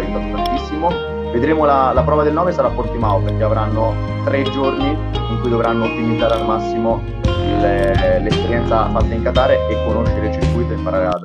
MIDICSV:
0, 0, Header, 1, 7, 480
1, 0, Start_track
1, 0, Key_signature, -4, "minor"
1, 0, Tempo, 705053
1, 618, Time_signature, 6, 3, 24, 8
1, 7579, End_track
2, 0, Start_track
2, 0, Title_t, "Marimba"
2, 0, Program_c, 0, 12
2, 4924, Note_on_c, 0, 72, 76
2, 6377, Note_on_c, 0, 75, 90
2, 6414, Note_off_c, 0, 72, 0
2, 7579, Note_off_c, 0, 75, 0
2, 7579, End_track
3, 0, Start_track
3, 0, Title_t, "String section"
3, 0, Program_c, 1, 48
3, 0, Note_on_c, 1, 56, 54
3, 0, Note_on_c, 1, 65, 58
3, 0, Note_on_c, 1, 79, 57
3, 0, Note_on_c, 1, 84, 66
3, 593, Note_off_c, 1, 65, 0
3, 609, Note_off_c, 1, 56, 0
3, 609, Note_off_c, 1, 79, 0
3, 609, Note_off_c, 1, 84, 0
3, 627, Note_on_c, 1, 75, 55
3, 628, Note_on_c, 1, 82, 71
3, 629, Note_on_c, 1, 63, 64
3, 634, Note_on_c, 1, 70, 56
3, 2049, Note_off_c, 1, 82, 0
3, 2050, Note_off_c, 1, 63, 0
3, 2052, Note_off_c, 1, 70, 0
3, 2073, Note_on_c, 1, 72, 53
3, 2075, Note_on_c, 1, 63, 67
3, 2075, Note_on_c, 1, 84, 71
3, 3476, Note_off_c, 1, 75, 0
3, 3492, Note_off_c, 1, 72, 0
3, 3493, Note_off_c, 1, 63, 0
3, 3493, Note_off_c, 1, 84, 0
3, 3499, Note_on_c, 1, 70, 64
3, 3502, Note_on_c, 1, 85, 72
3, 3503, Note_on_c, 1, 65, 61
3, 3508, Note_on_c, 1, 80, 62
3, 4924, Note_off_c, 1, 70, 0
3, 4926, Note_off_c, 1, 65, 0
3, 4926, Note_off_c, 1, 85, 0
3, 4929, Note_off_c, 1, 80, 0
3, 7579, End_track
4, 0, Start_track
4, 0, Title_t, "Clean electric guitar"
4, 0, Program_c, 2, 27
4, 0, Note_on_c, 2, 63, 69
4, 238, Note_off_c, 2, 63, 0
4, 260, Note_on_c, 2, 65, 61
4, 385, Note_off_c, 2, 65, 0
4, 385, Note_on_c, 2, 67, 70
4, 617, Note_off_c, 2, 67, 0
4, 620, Note_on_c, 2, 70, 75
4, 1132, Note_off_c, 2, 70, 0
4, 3037, Note_on_c, 2, 68, 77
4, 3151, Note_off_c, 2, 68, 0
4, 3158, Note_on_c, 2, 65, 72
4, 3261, Note_off_c, 2, 65, 0
4, 3272, Note_on_c, 2, 67, 68
4, 3335, Note_off_c, 2, 67, 0
4, 3507, Note_on_c, 2, 68, 83
4, 3838, Note_off_c, 2, 68, 0
4, 3862, Note_on_c, 2, 65, 69
4, 3980, Note_on_c, 2, 63, 62
4, 3984, Note_off_c, 2, 65, 0
4, 4218, Note_on_c, 2, 65, 69
4, 4227, Note_off_c, 2, 63, 0
4, 4731, Note_off_c, 2, 65, 0
4, 4955, Note_on_c, 2, 65, 80
4, 5431, Note_off_c, 2, 65, 0
4, 5434, Note_on_c, 2, 67, 98
4, 5496, Note_off_c, 2, 67, 0
4, 5665, Note_on_c, 2, 68, 98
4, 6114, Note_off_c, 2, 68, 0
4, 6374, Note_on_c, 2, 72, 110
4, 7547, Note_off_c, 2, 72, 0
4, 7579, End_track
5, 0, Start_track
5, 0, Title_t, "Steel-string acoustic guitar"
5, 0, Program_c, 3, 25
5, 0, Note_on_c, 3, 53, 61
5, 0, Note_on_c, 3, 60, 45
5, 0, Note_on_c, 3, 67, 48
5, 18, Note_on_c, 3, 56, 46
5, 134, Note_off_c, 3, 67, 0
5, 142, Note_on_c, 3, 67, 52
5, 250, Note_off_c, 3, 60, 0
5, 258, Note_on_c, 3, 60, 47
5, 368, Note_off_c, 3, 67, 0
5, 376, Note_on_c, 3, 67, 55
5, 484, Note_off_c, 3, 60, 0
5, 492, Note_on_c, 3, 60, 45
5, 603, Note_off_c, 3, 53, 0
5, 605, Note_on_c, 3, 51, 65
5, 663, Note_off_c, 3, 60, 0
5, 665, Note_off_c, 3, 67, 0
5, 728, Note_off_c, 3, 56, 0
5, 731, Note_on_c, 3, 56, 42
5, 845, Note_on_c, 3, 63, 46
5, 957, Note_on_c, 3, 58, 48
5, 1076, Note_off_c, 3, 63, 0
5, 1079, Note_on_c, 3, 63, 51
5, 1200, Note_off_c, 3, 58, 0
5, 1208, Note_on_c, 3, 58, 44
5, 1329, Note_off_c, 3, 51, 0
5, 1332, Note_on_c, 3, 51, 58
5, 1444, Note_off_c, 3, 56, 0
5, 1447, Note_on_c, 3, 56, 50
5, 1568, Note_off_c, 3, 63, 0
5, 1570, Note_on_c, 3, 63, 59
5, 1675, Note_off_c, 3, 58, 0
5, 1683, Note_on_c, 3, 58, 54
5, 1799, Note_off_c, 3, 63, 0
5, 1801, Note_on_c, 3, 63, 56
5, 1922, Note_off_c, 3, 58, 0
5, 1930, Note_on_c, 3, 58, 53
5, 2048, Note_on_c, 3, 44, 73
5, 2102, Note_off_c, 3, 58, 0
5, 2163, Note_off_c, 3, 56, 0
5, 2165, Note_on_c, 3, 56, 45
5, 2285, Note_off_c, 3, 63, 0
5, 2288, Note_on_c, 3, 63, 46
5, 2411, Note_on_c, 3, 60, 47
5, 2520, Note_off_c, 3, 63, 0
5, 2528, Note_on_c, 3, 63, 55
5, 2635, Note_off_c, 3, 60, 0
5, 2643, Note_on_c, 3, 60, 50
5, 2764, Note_off_c, 3, 44, 0
5, 2773, Note_on_c, 3, 44, 59
5, 2883, Note_off_c, 3, 56, 0
5, 2886, Note_on_c, 3, 56, 44
5, 2997, Note_off_c, 3, 63, 0
5, 3005, Note_on_c, 3, 63, 55
5, 3125, Note_off_c, 3, 60, 0
5, 3134, Note_on_c, 3, 60, 50
5, 3241, Note_off_c, 3, 63, 0
5, 3250, Note_on_c, 3, 63, 55
5, 3359, Note_off_c, 3, 60, 0
5, 3367, Note_on_c, 3, 60, 47
5, 3491, Note_off_c, 3, 44, 0
5, 3493, Note_on_c, 3, 46, 65
5, 3541, Note_off_c, 3, 60, 0
5, 3542, Note_off_c, 3, 63, 0
5, 3605, Note_off_c, 3, 56, 0
5, 3607, Note_on_c, 3, 56, 47
5, 3715, Note_off_c, 3, 51, 0
5, 3732, Note_on_c, 3, 65, 50
5, 3848, Note_on_c, 3, 61, 42
5, 3971, Note_off_c, 3, 65, 0
5, 3974, Note_on_c, 3, 65, 54
5, 4081, Note_off_c, 3, 61, 0
5, 4089, Note_on_c, 3, 61, 44
5, 4203, Note_off_c, 3, 46, 0
5, 4211, Note_on_c, 3, 46, 64
5, 4332, Note_off_c, 3, 56, 0
5, 4335, Note_on_c, 3, 56, 48
5, 4455, Note_off_c, 3, 65, 0
5, 4458, Note_on_c, 3, 65, 53
5, 4569, Note_off_c, 3, 61, 0
5, 4577, Note_on_c, 3, 61, 47
5, 4697, Note_off_c, 3, 65, 0
5, 4700, Note_on_c, 3, 65, 53
5, 4808, Note_off_c, 3, 61, 0
5, 4816, Note_on_c, 3, 61, 50
5, 4928, Note_on_c, 3, 53, 82
5, 4983, Note_off_c, 3, 46, 0
5, 4985, Note_off_c, 3, 61, 0
5, 5052, Note_on_c, 3, 60, 52
5, 5167, Note_off_c, 3, 65, 0
5, 5170, Note_on_c, 3, 65, 56
5, 5288, Note_off_c, 3, 56, 0
5, 5291, Note_on_c, 3, 56, 59
5, 5405, Note_off_c, 3, 60, 0
5, 5408, Note_on_c, 3, 60, 63
5, 5526, Note_off_c, 3, 65, 0
5, 5534, Note_on_c, 3, 65, 66
5, 5647, Note_off_c, 3, 53, 0
5, 5655, Note_on_c, 3, 53, 80
5, 5776, Note_off_c, 3, 60, 0
5, 5779, Note_on_c, 3, 60, 57
5, 5883, Note_off_c, 3, 65, 0
5, 5892, Note_on_c, 3, 65, 70
5, 6007, Note_off_c, 3, 56, 0
5, 6016, Note_on_c, 3, 56, 61
5, 6133, Note_off_c, 3, 60, 0
5, 6135, Note_on_c, 3, 60, 61
5, 6244, Note_off_c, 3, 65, 0
5, 6252, Note_on_c, 3, 65, 67
5, 6363, Note_off_c, 3, 53, 0
5, 6365, Note_on_c, 3, 51, 90
5, 6423, Note_off_c, 3, 65, 0
5, 6424, Note_off_c, 3, 56, 0
5, 6490, Note_off_c, 3, 60, 0
5, 6493, Note_on_c, 3, 60, 56
5, 6618, Note_on_c, 3, 63, 59
5, 6735, Note_on_c, 3, 55, 73
5, 6849, Note_off_c, 3, 60, 0
5, 6857, Note_on_c, 3, 60, 65
5, 6971, Note_off_c, 3, 63, 0
5, 6973, Note_on_c, 3, 63, 64
5, 7086, Note_off_c, 3, 51, 0
5, 7089, Note_on_c, 3, 51, 78
5, 7207, Note_off_c, 3, 60, 0
5, 7215, Note_on_c, 3, 60, 55
5, 7335, Note_off_c, 3, 63, 0
5, 7338, Note_on_c, 3, 63, 71
5, 7445, Note_off_c, 3, 55, 0
5, 7453, Note_on_c, 3, 55, 70
5, 7570, Note_off_c, 3, 60, 0
5, 7579, Note_off_c, 3, 51, 0
5, 7579, Note_off_c, 3, 55, 0
5, 7579, Note_off_c, 3, 63, 0
5, 7579, End_track
6, 0, Start_track
6, 0, Title_t, "Upright bass"
6, 0, Program_c, 4, 32
6, 0, Note_on_c, 4, 29, 70
6, 350, Note_off_c, 4, 29, 0
6, 382, Note_on_c, 4, 37, 62
6, 606, Note_off_c, 4, 37, 0
6, 621, Note_on_c, 4, 39, 74
6, 1313, Note_off_c, 4, 39, 0
6, 1337, Note_on_c, 4, 39, 69
6, 1791, Note_off_c, 4, 39, 0
6, 1817, Note_on_c, 4, 31, 75
6, 2044, Note_off_c, 4, 31, 0
6, 2057, Note_on_c, 4, 32, 74
6, 2751, Note_off_c, 4, 32, 0
6, 2779, Note_on_c, 4, 32, 76
6, 3232, Note_off_c, 4, 32, 0
6, 3260, Note_on_c, 4, 32, 65
6, 3485, Note_off_c, 4, 32, 0
6, 3499, Note_on_c, 4, 34, 76
6, 4191, Note_off_c, 4, 34, 0
6, 4220, Note_on_c, 4, 34, 64
6, 4672, Note_off_c, 4, 34, 0
6, 4697, Note_on_c, 4, 31, 72
6, 4923, Note_off_c, 4, 31, 0
6, 4933, Note_on_c, 4, 29, 95
6, 5628, Note_off_c, 4, 29, 0
6, 5656, Note_on_c, 4, 29, 92
6, 6109, Note_off_c, 4, 29, 0
6, 6133, Note_on_c, 4, 37, 84
6, 6360, Note_off_c, 4, 37, 0
6, 6373, Note_on_c, 4, 39, 98
6, 7067, Note_off_c, 4, 39, 0
6, 7095, Note_on_c, 4, 39, 91
6, 7548, Note_off_c, 4, 39, 0
6, 7579, End_track
7, 0, Start_track
7, 0, Title_t, "Drums"
7, 4930, Note_on_c, 9, 49, 98
7, 4933, Note_on_c, 9, 36, 113
7, 4998, Note_off_c, 9, 49, 0
7, 5001, Note_off_c, 9, 36, 0
7, 5171, Note_on_c, 9, 51, 40
7, 5239, Note_off_c, 9, 51, 0
7, 5408, Note_on_c, 9, 51, 43
7, 5414, Note_on_c, 9, 36, 90
7, 5476, Note_off_c, 9, 51, 0
7, 5482, Note_off_c, 9, 36, 0
7, 5645, Note_on_c, 9, 51, 63
7, 5656, Note_on_c, 9, 38, 120
7, 5713, Note_off_c, 9, 51, 0
7, 5724, Note_off_c, 9, 38, 0
7, 5888, Note_on_c, 9, 51, 33
7, 5956, Note_off_c, 9, 51, 0
7, 6126, Note_on_c, 9, 51, 54
7, 6132, Note_on_c, 9, 36, 101
7, 6194, Note_off_c, 9, 51, 0
7, 6200, Note_off_c, 9, 36, 0
7, 6365, Note_on_c, 9, 51, 67
7, 6371, Note_on_c, 9, 36, 107
7, 6433, Note_off_c, 9, 51, 0
7, 6439, Note_off_c, 9, 36, 0
7, 6609, Note_on_c, 9, 51, 44
7, 6677, Note_off_c, 9, 51, 0
7, 6843, Note_on_c, 9, 51, 43
7, 6853, Note_on_c, 9, 36, 86
7, 6911, Note_off_c, 9, 51, 0
7, 6921, Note_off_c, 9, 36, 0
7, 7085, Note_on_c, 9, 51, 70
7, 7096, Note_on_c, 9, 38, 103
7, 7153, Note_off_c, 9, 51, 0
7, 7164, Note_off_c, 9, 38, 0
7, 7331, Note_on_c, 9, 51, 34
7, 7399, Note_off_c, 9, 51, 0
7, 7579, End_track
0, 0, End_of_file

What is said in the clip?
aiutato tantissimo. Vedremo la, la prova del 9 sarà a Portimao perché avranno tre giorni in cui dovranno ottimizzare al massimo le, l'esperienza fatta in Qatar e conoscere il circuito e imparare ad